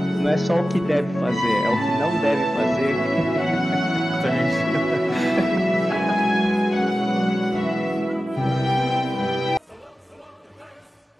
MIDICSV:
0, 0, Header, 1, 9, 480
1, 0, Start_track
1, 0, Key_signature, 3, "major"
1, 0, Tempo, 884956
1, 939, Tempo, 843882
1, 940, Time_signature, 4, 2, 24, 8
1, 1899, Tempo, 824176
1, 5483, End_track
2, 0, Start_track
2, 0, Title_t, "Violin section"
2, 0, Program_c, 0, 48
2, 0, Note_on_c, 0, 78, 49
2, 464, Note_off_c, 0, 78, 0
2, 703, Note_on_c, 0, 83, 50
2, 923, Note_off_c, 0, 83, 0
2, 944, Note_on_c, 0, 81, 58
2, 1421, Note_on_c, 0, 76, 53
2, 1424, Note_off_c, 0, 81, 0
2, 1896, Note_on_c, 0, 78, 63
2, 1900, Note_off_c, 0, 76, 0
2, 2374, Note_off_c, 0, 78, 0
2, 2384, Note_on_c, 0, 76, 59
2, 2859, Note_off_c, 0, 76, 0
2, 2865, Note_on_c, 0, 76, 63
2, 3337, Note_off_c, 0, 76, 0
2, 3353, Note_on_c, 0, 80, 68
2, 3832, Note_on_c, 0, 78, 59
2, 3835, Note_off_c, 0, 80, 0
2, 4309, Note_on_c, 0, 76, 55
2, 4313, Note_off_c, 0, 78, 0
2, 4549, Note_off_c, 0, 76, 0
2, 4781, Note_on_c, 0, 79, 65
2, 5234, Note_off_c, 0, 79, 0
2, 5247, Note_on_c, 0, 79, 64
2, 5483, Note_off_c, 0, 79, 0
2, 5483, End_track
3, 0, Start_track
3, 0, Title_t, "Violin section"
3, 0, Program_c, 1, 48
3, 697, Note_on_c, 1, 83, 49
3, 920, Note_off_c, 1, 83, 0
3, 936, Note_on_c, 1, 81, 54
3, 1413, Note_on_c, 1, 76, 53
3, 1419, Note_off_c, 1, 81, 0
3, 1891, Note_on_c, 1, 78, 53
3, 1896, Note_off_c, 1, 76, 0
3, 2382, Note_off_c, 1, 78, 0
3, 2384, Note_on_c, 1, 76, 52
3, 2853, Note_off_c, 1, 76, 0
3, 2860, Note_on_c, 1, 76, 54
3, 3335, Note_off_c, 1, 76, 0
3, 3342, Note_on_c, 1, 80, 61
3, 3825, Note_on_c, 1, 78, 48
3, 3829, Note_off_c, 1, 80, 0
3, 4307, Note_on_c, 1, 76, 45
3, 4309, Note_off_c, 1, 78, 0
3, 4548, Note_off_c, 1, 76, 0
3, 4782, Note_on_c, 1, 79, 56
3, 5235, Note_off_c, 1, 79, 0
3, 5258, Note_on_c, 1, 79, 58
3, 5483, Note_off_c, 1, 79, 0
3, 5483, End_track
4, 0, Start_track
4, 0, Title_t, "French horn section"
4, 0, Program_c, 2, 60
4, 933, Note_on_c, 2, 64, 43
4, 935, Note_on_c, 2, 61, 42
4, 2843, Note_off_c, 2, 64, 0
4, 2844, Note_off_c, 2, 61, 0
4, 2867, Note_on_c, 2, 59, 45
4, 2867, Note_on_c, 2, 66, 48
4, 4685, Note_off_c, 2, 59, 0
4, 4685, Note_off_c, 2, 66, 0
4, 4784, Note_on_c, 2, 71, 48
4, 4786, Note_on_c, 2, 64, 45
4, 5483, Note_off_c, 2, 64, 0
4, 5483, Note_off_c, 2, 71, 0
4, 5483, End_track
5, 0, Start_track
5, 0, Title_t, "Harp"
5, 0, Program_c, 3, 46
5, 0, Note_on_c, 3, 42, 43
5, 0, Note_on_c, 3, 49, 30
5, 0, Note_on_c, 3, 57, 30
5, 0, Note_on_c, 3, 69, 35
5, 0, Note_on_c, 3, 73, 31
5, 130, Note_off_c, 3, 57, 0
5, 137, Note_on_c, 3, 57, 27
5, 293, Note_off_c, 3, 73, 0
5, 300, Note_on_c, 3, 73, 30
5, 454, Note_off_c, 3, 69, 0
5, 461, Note_on_c, 3, 69, 28
5, 614, Note_off_c, 3, 73, 0
5, 621, Note_on_c, 3, 73, 31
5, 774, Note_off_c, 3, 57, 0
5, 781, Note_on_c, 3, 57, 28
5, 938, Note_on_c, 3, 45, 46
5, 958, Note_off_c, 3, 42, 0
5, 958, Note_off_c, 3, 49, 0
5, 1091, Note_off_c, 3, 57, 0
5, 1098, Note_on_c, 3, 57, 33
5, 1255, Note_on_c, 3, 64, 35
5, 1408, Note_off_c, 3, 69, 0
5, 1415, Note_on_c, 3, 69, 37
5, 1572, Note_off_c, 3, 73, 0
5, 1579, Note_on_c, 3, 73, 35
5, 1730, Note_off_c, 3, 64, 0
5, 1737, Note_on_c, 3, 64, 36
5, 1896, Note_on_c, 3, 52, 34
5, 2049, Note_off_c, 3, 57, 0
5, 2056, Note_on_c, 3, 57, 35
5, 2212, Note_off_c, 3, 64, 0
5, 2219, Note_on_c, 3, 64, 34
5, 2374, Note_off_c, 3, 69, 0
5, 2381, Note_on_c, 3, 69, 37
5, 2534, Note_off_c, 3, 73, 0
5, 2541, Note_on_c, 3, 73, 40
5, 2698, Note_off_c, 3, 64, 0
5, 2705, Note_on_c, 3, 64, 35
5, 2866, Note_on_c, 3, 47, 47
5, 2886, Note_off_c, 3, 57, 0
5, 2886, Note_off_c, 3, 73, 0
5, 2887, Note_off_c, 3, 52, 0
5, 2887, Note_off_c, 3, 69, 0
5, 2888, Note_off_c, 3, 45, 0
5, 3028, Note_on_c, 3, 54, 34
5, 3177, Note_off_c, 3, 64, 0
5, 3184, Note_on_c, 3, 64, 35
5, 3342, Note_on_c, 3, 66, 40
5, 3505, Note_on_c, 3, 76, 38
5, 3657, Note_off_c, 3, 64, 0
5, 3664, Note_on_c, 3, 64, 38
5, 3826, Note_on_c, 3, 59, 38
5, 3981, Note_off_c, 3, 54, 0
5, 3988, Note_on_c, 3, 54, 35
5, 4140, Note_off_c, 3, 64, 0
5, 4147, Note_on_c, 3, 64, 35
5, 4301, Note_off_c, 3, 66, 0
5, 4308, Note_on_c, 3, 66, 40
5, 4460, Note_off_c, 3, 76, 0
5, 4467, Note_on_c, 3, 76, 40
5, 4618, Note_off_c, 3, 64, 0
5, 4625, Note_on_c, 3, 64, 36
5, 4782, Note_on_c, 3, 48, 48
5, 4803, Note_off_c, 3, 47, 0
5, 4803, Note_off_c, 3, 54, 0
5, 4803, Note_off_c, 3, 66, 0
5, 4933, Note_off_c, 3, 59, 0
5, 4940, Note_on_c, 3, 59, 34
5, 5085, Note_off_c, 3, 64, 0
5, 5092, Note_on_c, 3, 64, 37
5, 5257, Note_on_c, 3, 71, 38
5, 5407, Note_off_c, 3, 76, 0
5, 5414, Note_on_c, 3, 76, 40
5, 5483, Note_off_c, 3, 48, 0
5, 5483, Note_off_c, 3, 59, 0
5, 5483, Note_off_c, 3, 64, 0
5, 5483, Note_off_c, 3, 71, 0
5, 5483, Note_off_c, 3, 76, 0
5, 5483, End_track
6, 0, Start_track
6, 0, Title_t, "Viola section"
6, 0, Program_c, 4, 48
6, 0, Note_on_c, 4, 57, 44
6, 0, Note_on_c, 4, 64, 41
6, 804, Note_off_c, 4, 57, 0
6, 804, Note_off_c, 4, 64, 0
6, 931, Note_on_c, 4, 64, 43
6, 933, Note_on_c, 4, 61, 45
6, 1160, Note_off_c, 4, 61, 0
6, 1179, Note_on_c, 4, 59, 46
6, 1394, Note_off_c, 4, 64, 0
6, 1421, Note_off_c, 4, 59, 0
6, 1422, Note_on_c, 4, 66, 41
6, 1423, Note_on_c, 4, 57, 46
6, 1663, Note_off_c, 4, 57, 0
6, 1667, Note_on_c, 4, 61, 42
6, 1900, Note_off_c, 4, 66, 0
6, 1900, Note_on_c, 4, 64, 45
6, 2374, Note_off_c, 4, 61, 0
6, 2377, Note_off_c, 4, 64, 0
6, 2384, Note_on_c, 4, 64, 46
6, 2385, Note_on_c, 4, 61, 43
6, 2623, Note_off_c, 4, 64, 0
6, 2623, Note_on_c, 4, 66, 43
6, 2855, Note_on_c, 4, 59, 48
6, 2860, Note_off_c, 4, 61, 0
6, 2860, Note_on_c, 4, 64, 51
6, 2867, Note_off_c, 4, 66, 0
6, 3101, Note_on_c, 4, 56, 46
6, 3102, Note_off_c, 4, 59, 0
6, 3822, Note_off_c, 4, 64, 0
6, 3829, Note_on_c, 4, 64, 49
6, 4064, Note_on_c, 4, 62, 49
6, 4067, Note_off_c, 4, 64, 0
6, 4308, Note_off_c, 4, 62, 0
6, 4311, Note_on_c, 4, 64, 46
6, 4783, Note_off_c, 4, 56, 0
6, 4791, Note_on_c, 4, 55, 50
6, 5023, Note_on_c, 4, 60, 46
6, 5025, Note_off_c, 4, 55, 0
6, 5254, Note_off_c, 4, 64, 0
6, 5256, Note_off_c, 4, 60, 0
6, 5261, Note_on_c, 4, 64, 48
6, 5264, Note_on_c, 4, 59, 45
6, 5483, Note_off_c, 4, 59, 0
6, 5483, Note_off_c, 4, 64, 0
6, 5483, End_track
7, 0, Start_track
7, 0, Title_t, "Cello section"
7, 0, Program_c, 5, 48
7, 0, Note_on_c, 5, 42, 45
7, 701, Note_on_c, 5, 59, 40
7, 704, Note_off_c, 5, 42, 0
7, 921, Note_off_c, 5, 59, 0
7, 937, Note_on_c, 5, 57, 43
7, 1420, Note_off_c, 5, 57, 0
7, 1422, Note_on_c, 5, 52, 46
7, 1900, Note_off_c, 5, 52, 0
7, 1903, Note_on_c, 5, 54, 50
7, 2385, Note_on_c, 5, 52, 51
7, 2387, Note_off_c, 5, 54, 0
7, 2865, Note_off_c, 5, 52, 0
7, 2872, Note_on_c, 5, 52, 53
7, 3341, Note_off_c, 5, 52, 0
7, 3351, Note_on_c, 5, 56, 51
7, 3833, Note_off_c, 5, 56, 0
7, 3834, Note_on_c, 5, 54, 47
7, 4313, Note_on_c, 5, 52, 43
7, 4314, Note_off_c, 5, 54, 0
7, 4551, Note_off_c, 5, 52, 0
7, 4783, Note_on_c, 5, 55, 54
7, 5235, Note_off_c, 5, 55, 0
7, 5259, Note_on_c, 5, 55, 48
7, 5483, Note_off_c, 5, 55, 0
7, 5483, End_track
8, 0, Start_track
8, 0, Title_t, "Grand piano"
8, 0, Program_c, 6, 0
8, 0, Control_c, 6, 64, 127
8, 0, Note_on_c, 6, 42, 39
8, 0, Note_on_c, 6, 49, 30
8, 0, Note_on_c, 6, 57, 29
8, 127, Note_off_c, 6, 57, 0
8, 221, Note_on_c, 6, 57, 30
8, 366, Note_off_c, 6, 49, 0
8, 461, Note_on_c, 6, 49, 28
8, 607, Note_off_c, 6, 57, 0
8, 703, Note_on_c, 6, 57, 28
8, 846, Note_off_c, 6, 49, 0
8, 930, Note_on_c, 6, 33, 42
8, 939, Note_off_c, 6, 57, 0
8, 951, Control_c, 6, 64, 0
8, 954, Note_off_c, 6, 42, 0
8, 1033, Control_c, 6, 64, 127
8, 1168, Note_on_c, 6, 57, 32
8, 1408, Note_on_c, 6, 40, 33
8, 1560, Note_off_c, 6, 57, 0
8, 1648, Note_on_c, 6, 57, 32
8, 1798, Note_off_c, 6, 40, 0
8, 1872, Note_off_c, 6, 33, 0
8, 1894, Note_on_c, 6, 40, 36
8, 2038, Note_off_c, 6, 57, 0
8, 2135, Note_on_c, 6, 57, 33
8, 2285, Note_off_c, 6, 40, 0
8, 2372, Note_on_c, 6, 40, 34
8, 2528, Note_off_c, 6, 57, 0
8, 2620, Note_on_c, 6, 57, 33
8, 2767, Note_off_c, 6, 40, 0
8, 2865, Note_off_c, 6, 57, 0
8, 2870, Note_on_c, 6, 35, 45
8, 2880, Control_c, 6, 64, 0
8, 2973, Control_c, 6, 64, 127
8, 3108, Note_on_c, 6, 54, 33
8, 3347, Note_on_c, 6, 42, 33
8, 3493, Note_off_c, 6, 54, 0
8, 3589, Note_on_c, 6, 54, 33
8, 3735, Note_off_c, 6, 42, 0
8, 3809, Note_off_c, 6, 35, 0
8, 3828, Note_on_c, 6, 42, 38
8, 3976, Note_off_c, 6, 54, 0
8, 4067, Note_on_c, 6, 54, 34
8, 4215, Note_off_c, 6, 42, 0
8, 4306, Note_on_c, 6, 42, 34
8, 4453, Note_off_c, 6, 54, 0
8, 4549, Note_on_c, 6, 54, 34
8, 4689, Note_off_c, 6, 42, 0
8, 4780, Note_on_c, 6, 36, 43
8, 4786, Note_off_c, 6, 54, 0
8, 4797, Control_c, 6, 64, 0
8, 4885, Control_c, 6, 64, 127
8, 5013, Note_on_c, 6, 59, 35
8, 5259, Note_on_c, 6, 43, 34
8, 5399, Note_off_c, 6, 59, 0
8, 5483, Note_off_c, 6, 36, 0
8, 5483, Note_off_c, 6, 43, 0
8, 5483, End_track
9, 0, Start_track
9, 0, Title_t, "Double bass section"
9, 0, Program_c, 7, 48
9, 932, Note_on_c, 7, 33, 48
9, 2842, Note_off_c, 7, 33, 0
9, 2864, Note_on_c, 7, 35, 48
9, 4782, Note_on_c, 7, 36, 49
9, 4784, Note_off_c, 7, 35, 0
9, 5483, Note_off_c, 7, 36, 0
9, 5483, End_track
0, 0, End_of_file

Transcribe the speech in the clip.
Não é só o que deve fazer, é o que não deve fazer. Exatamente. é,